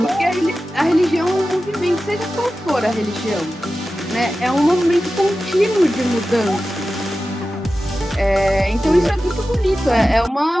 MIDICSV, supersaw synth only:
0, 0, Header, 1, 2, 480
1, 0, Start_track
1, 0, Key_signature, 1, "major"
1, 0, Tempo, 472441
1, 93, Time_signature, 4, 2, 24, 8
1, 10442, End_track
2, 0, Start_track
2, 0, Title_t, "Supersaw synth"
2, 0, Program_c, 0, 81
2, 92, Note_on_c, 0, 59, 77
2, 92, Note_on_c, 0, 62, 72
2, 92, Note_on_c, 0, 67, 85
2, 424, Note_off_c, 0, 59, 0
2, 424, Note_off_c, 0, 62, 0
2, 424, Note_off_c, 0, 67, 0
2, 452, Note_on_c, 0, 62, 81
2, 452, Note_on_c, 0, 69, 100
2, 453, Note_on_c, 0, 59, 89
2, 612, Note_off_c, 0, 59, 0
2, 612, Note_off_c, 0, 62, 0
2, 612, Note_off_c, 0, 69, 0
2, 813, Note_on_c, 0, 59, 79
2, 813, Note_on_c, 0, 62, 72
2, 813, Note_on_c, 0, 67, 83
2, 1024, Note_off_c, 0, 59, 0
2, 1024, Note_off_c, 0, 62, 0
2, 1024, Note_off_c, 0, 67, 0
2, 1052, Note_on_c, 0, 59, 79
2, 1053, Note_on_c, 0, 62, 72
2, 1053, Note_on_c, 0, 67, 88
2, 1384, Note_off_c, 0, 59, 0
2, 1384, Note_off_c, 0, 62, 0
2, 1384, Note_off_c, 0, 67, 0
2, 1413, Note_on_c, 0, 59, 90
2, 1413, Note_on_c, 0, 62, 84
2, 1413, Note_on_c, 0, 69, 102
2, 1572, Note_off_c, 0, 59, 0
2, 1572, Note_off_c, 0, 62, 0
2, 1572, Note_off_c, 0, 69, 0
2, 1773, Note_on_c, 0, 59, 79
2, 1773, Note_on_c, 0, 62, 73
2, 1773, Note_on_c, 0, 67, 87
2, 1984, Note_off_c, 0, 59, 0
2, 1984, Note_off_c, 0, 62, 0
2, 1984, Note_off_c, 0, 67, 0
2, 2012, Note_on_c, 0, 59, 80
2, 2012, Note_on_c, 0, 62, 74
2, 2012, Note_on_c, 0, 67, 88
2, 2344, Note_off_c, 0, 59, 0
2, 2344, Note_off_c, 0, 62, 0
2, 2344, Note_off_c, 0, 67, 0
2, 2371, Note_on_c, 0, 59, 92
2, 2371, Note_on_c, 0, 62, 86
2, 2371, Note_on_c, 0, 69, 104
2, 2531, Note_off_c, 0, 59, 0
2, 2531, Note_off_c, 0, 62, 0
2, 2531, Note_off_c, 0, 69, 0
2, 2732, Note_on_c, 0, 59, 82
2, 2732, Note_on_c, 0, 62, 73
2, 2732, Note_on_c, 0, 67, 89
2, 2944, Note_off_c, 0, 59, 0
2, 2944, Note_off_c, 0, 62, 0
2, 2944, Note_off_c, 0, 67, 0
2, 2971, Note_on_c, 0, 59, 81
2, 2971, Note_on_c, 0, 67, 89
2, 2972, Note_on_c, 0, 62, 73
2, 3303, Note_off_c, 0, 59, 0
2, 3303, Note_off_c, 0, 67, 0
2, 3304, Note_off_c, 0, 62, 0
2, 3332, Note_on_c, 0, 59, 94
2, 3332, Note_on_c, 0, 62, 88
2, 3332, Note_on_c, 0, 69, 102
2, 3492, Note_off_c, 0, 59, 0
2, 3492, Note_off_c, 0, 62, 0
2, 3492, Note_off_c, 0, 69, 0
2, 3692, Note_on_c, 0, 59, 81
2, 3692, Note_on_c, 0, 62, 76
2, 3692, Note_on_c, 0, 67, 88
2, 3903, Note_off_c, 0, 59, 0
2, 3904, Note_off_c, 0, 62, 0
2, 3904, Note_off_c, 0, 67, 0
2, 3932, Note_on_c, 0, 62, 79
2, 3933, Note_on_c, 0, 59, 82
2, 3933, Note_on_c, 0, 66, 91
2, 4264, Note_off_c, 0, 59, 0
2, 4264, Note_off_c, 0, 62, 0
2, 4264, Note_off_c, 0, 66, 0
2, 4292, Note_on_c, 0, 59, 98
2, 4292, Note_on_c, 0, 62, 87
2, 4292, Note_on_c, 0, 69, 108
2, 4393, Note_off_c, 0, 59, 0
2, 4393, Note_off_c, 0, 62, 0
2, 4393, Note_off_c, 0, 69, 0
2, 4413, Note_on_c, 0, 59, 86
2, 4413, Note_on_c, 0, 62, 78
2, 4414, Note_on_c, 0, 66, 96
2, 4744, Note_off_c, 0, 59, 0
2, 4744, Note_off_c, 0, 62, 0
2, 4745, Note_off_c, 0, 66, 0
2, 4773, Note_on_c, 0, 62, 91
2, 4773, Note_on_c, 0, 69, 113
2, 4774, Note_on_c, 0, 59, 100
2, 4874, Note_off_c, 0, 59, 0
2, 4874, Note_off_c, 0, 62, 0
2, 4874, Note_off_c, 0, 69, 0
2, 4894, Note_on_c, 0, 59, 84
2, 4894, Note_on_c, 0, 62, 76
2, 4895, Note_on_c, 0, 66, 92
2, 5225, Note_off_c, 0, 59, 0
2, 5225, Note_off_c, 0, 62, 0
2, 5225, Note_off_c, 0, 66, 0
2, 5253, Note_on_c, 0, 59, 99
2, 5253, Note_on_c, 0, 62, 91
2, 5253, Note_on_c, 0, 69, 107
2, 5354, Note_off_c, 0, 59, 0
2, 5354, Note_off_c, 0, 62, 0
2, 5354, Note_off_c, 0, 69, 0
2, 5373, Note_on_c, 0, 59, 88
2, 5373, Note_on_c, 0, 66, 99
2, 5374, Note_on_c, 0, 62, 79
2, 5704, Note_off_c, 0, 66, 0
2, 5705, Note_off_c, 0, 59, 0
2, 5705, Note_off_c, 0, 62, 0
2, 5734, Note_on_c, 0, 59, 104
2, 5734, Note_on_c, 0, 62, 94
2, 5734, Note_on_c, 0, 69, 114
2, 5834, Note_off_c, 0, 59, 0
2, 5834, Note_off_c, 0, 62, 0
2, 5834, Note_off_c, 0, 69, 0
2, 5853, Note_on_c, 0, 59, 85
2, 5853, Note_on_c, 0, 62, 79
2, 5854, Note_on_c, 0, 67, 96
2, 6074, Note_off_c, 0, 59, 0
2, 6074, Note_off_c, 0, 62, 0
2, 6074, Note_off_c, 0, 67, 0
2, 6094, Note_on_c, 0, 59, 83
2, 6094, Note_on_c, 0, 62, 76
2, 6094, Note_on_c, 0, 67, 95
2, 6314, Note_off_c, 0, 62, 0
2, 6314, Note_off_c, 0, 67, 0
2, 6315, Note_off_c, 0, 59, 0
2, 6334, Note_on_c, 0, 59, 87
2, 6334, Note_on_c, 0, 62, 81
2, 6334, Note_on_c, 0, 67, 99
2, 6554, Note_off_c, 0, 62, 0
2, 6554, Note_off_c, 0, 67, 0
2, 6555, Note_off_c, 0, 59, 0
2, 6572, Note_on_c, 0, 59, 85
2, 6572, Note_on_c, 0, 62, 76
2, 6572, Note_on_c, 0, 67, 96
2, 6793, Note_off_c, 0, 59, 0
2, 6794, Note_off_c, 0, 62, 0
2, 6794, Note_off_c, 0, 67, 0
2, 6811, Note_on_c, 0, 62, 77
2, 6811, Note_on_c, 0, 67, 98
2, 6812, Note_on_c, 0, 59, 89
2, 7033, Note_off_c, 0, 59, 0
2, 7033, Note_off_c, 0, 62, 0
2, 7033, Note_off_c, 0, 67, 0
2, 7052, Note_on_c, 0, 59, 87
2, 7052, Note_on_c, 0, 62, 81
2, 7052, Note_on_c, 0, 67, 93
2, 7273, Note_off_c, 0, 62, 0
2, 7273, Note_off_c, 0, 67, 0
2, 7274, Note_off_c, 0, 59, 0
2, 7773, Note_on_c, 0, 59, 87
2, 7773, Note_on_c, 0, 62, 77
2, 7774, Note_on_c, 0, 67, 93
2, 8104, Note_off_c, 0, 59, 0
2, 8104, Note_off_c, 0, 62, 0
2, 8105, Note_off_c, 0, 67, 0
2, 8133, Note_on_c, 0, 59, 98
2, 8133, Note_on_c, 0, 62, 91
2, 8133, Note_on_c, 0, 69, 105
2, 8292, Note_off_c, 0, 59, 0
2, 8292, Note_off_c, 0, 62, 0
2, 8292, Note_off_c, 0, 69, 0
2, 8492, Note_on_c, 0, 59, 84
2, 8492, Note_on_c, 0, 62, 77
2, 8492, Note_on_c, 0, 67, 94
2, 8704, Note_off_c, 0, 59, 0
2, 8704, Note_off_c, 0, 62, 0
2, 8704, Note_off_c, 0, 67, 0
2, 8732, Note_on_c, 0, 59, 99
2, 8732, Note_on_c, 0, 62, 90
2, 8732, Note_on_c, 0, 69, 110
2, 8944, Note_off_c, 0, 59, 0
2, 8944, Note_off_c, 0, 62, 0
2, 8944, Note_off_c, 0, 69, 0
2, 8973, Note_on_c, 0, 62, 90
2, 8973, Note_on_c, 0, 69, 107
2, 8974, Note_on_c, 0, 59, 96
2, 9228, Note_off_c, 0, 59, 0
2, 9228, Note_off_c, 0, 62, 0
2, 9228, Note_off_c, 0, 69, 0
2, 9334, Note_on_c, 0, 59, 91
2, 9334, Note_on_c, 0, 62, 81
2, 9334, Note_on_c, 0, 71, 100
2, 9588, Note_off_c, 0, 59, 0
2, 9588, Note_off_c, 0, 62, 0
2, 9588, Note_off_c, 0, 71, 0
2, 9692, Note_on_c, 0, 60, 86
2, 9693, Note_on_c, 0, 64, 76
2, 9693, Note_on_c, 0, 67, 93
2, 10024, Note_off_c, 0, 60, 0
2, 10024, Note_off_c, 0, 64, 0
2, 10024, Note_off_c, 0, 67, 0
2, 10052, Note_on_c, 0, 60, 98
2, 10052, Note_on_c, 0, 64, 92
2, 10052, Note_on_c, 0, 69, 109
2, 10212, Note_off_c, 0, 60, 0
2, 10212, Note_off_c, 0, 64, 0
2, 10212, Note_off_c, 0, 69, 0
2, 10412, Note_on_c, 0, 60, 86
2, 10442, Note_off_c, 0, 60, 0
2, 10442, End_track
0, 0, End_of_file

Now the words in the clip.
Porque a, religião é um movimento, seja qual for a religião, né? É um movimento contínuo de mudança. É, então, isso é muito bonito, é, é uma,